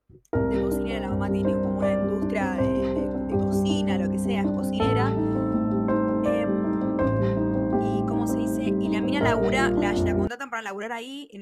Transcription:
upright piano
0.33 C2 A#4
0.54 G3
0.71 D4
0.90 C4
1.10 G2
1.28 G3
1.45 D4 C5
1.65 C4
1.82 D5
2.03 G3
2.22 D4
2.41 C4
2.58 C2 C5
2.77 G3
2.96 D4
3.15 C4
3.32 G2 G4
3.52 G3
3.70 D4
3.88 C4
4.25 G3
4.44 D4
4.61 C4
4.80 A1 A4
4.99 G3
5.17 D#4
5.35 C4
5.54 A2
5.71 G3
5.88 D#4 C5
6.08 C4
6.25 D5
6.46 G3
6.64 D#4
6.82 C4
6.99 A1 C5
7.19 G3
7.37 D#4
7.55 C4
7.73 A2 G4
7.93 G3
8.11 D#4
8.29 C4
8.66 G3
8.85 D#4
9.03 C4
9.21 A#1 A#4
9.40 G3
9.58 F4
9.77 D4
9.96 F2
10.15 G3

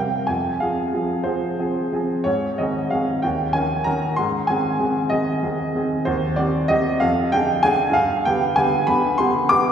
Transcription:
upright piano
Already playing: C2 G3 C4 A#4 E5 F5 G5
0.27 F2 G#5
0.60 F3 C4 G#4 F5
0.93 F3 C4 G#4
1.24 F3 C4 G#4 C5
1.59 F3 C4 G#4
1.92 F3 C4 G#4
2.24 G#2 C#5
2.58 D#3 C4 G#4 D#5
2.90 D#3 C4 G#4 F5
3.22 D#2 G5
3.53 D#3 C#4 A#4 G#5
3.84 D#3 C#4 A#4 A#5
4.16 G#2 C6
4.47 D#3 C4 G#4 G#5
4.79 D#3 C4 G#4
5.10 D#3 C4 G#4 D#5
5.43 D#3 C4 G#4
5.75 D#3 C4 G#4
6.05 D#2 C5
6.36 D#3 C4 G4 D5
6.68 D#3 C4 G4 D#5
7.00 F2 F5
7.32 D3 D4 G#4 G5
7.63 D3 D4 G#4 G#5
7.90 G2 F5
8.25 D3 B3 G4 G5
8.56 D3 B3 G4 G#5
8.87 D3 B3 G4 B5
9.18 D3 B3 G4 C6
9.49 D3 B3 G4 D6

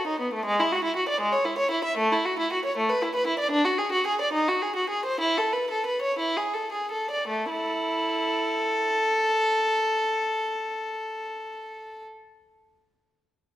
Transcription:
violin
0.07 D#4
0.20 B3
0.34 A3
0.45 G#3
0.60 E4
0.72 F#4
0.84 E4
0.96 F#4
1.09 D5
1.21 G#3
1.32 C#5
1.45 E4
1.58 C#5
1.71 E4
1.85 E5
1.98 A3
2.12 E4
2.25 F#4
2.39 E4
2.53 F#4
2.65 C#5
2.77 A3
2.89 B4
3.02 E4
3.15 B4
3.27 E4
3.39 D5
3.51 D4
3.65 F#4
3.78 G#4
3.92 F#4
4.07 G#4
4.21 D5
4.33 D#4
4.49 F#4
4.62 G#4
4.76 F#4
4.90 G#4
5.05 C5
5.21 E4
5.38 A4
5.53 B4
5.71 A4
5.86 B4
6.02 C#5
6.19 E4
6.37 G#4
6.54 A4
6.72 G#4
6.91 A4
7.11 D5
7.28 A3
7.50 E4 A4

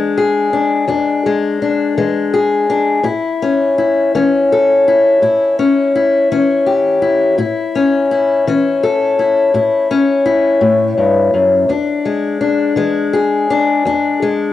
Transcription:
steel-string acoustic guitar
Already playing: E3 G#3 D4
0.17 G#4
0.53 D4
0.88 E2 D4
1.26 G#3
1.62 D4
1.98 E3 G#3
2.34 G#4
2.70 D4
3.03 A2 E4
3.42 C#4
3.78 E4
4.15 E3 C#4
4.52 A4
4.88 E4
5.22 A2 E4
5.59 C#4
5.96 E4
6.32 E3 C#4
6.66 G4
7.02 E4
7.38 A2 E4
7.75 C#4
8.11 E4
8.47 E3 C#4
8.83 A4
9.19 E4
9.54 A2 E4
9.91 C#4
10.26 E4
10.61 A2
10.98 G2
11.34 F#2
11.69 E2 D4
12.05 G#3
12.41 D4
12.76 E3 G#3
13.13 G#4
13.50 D4
13.85 E2 D4
14.22 G#3

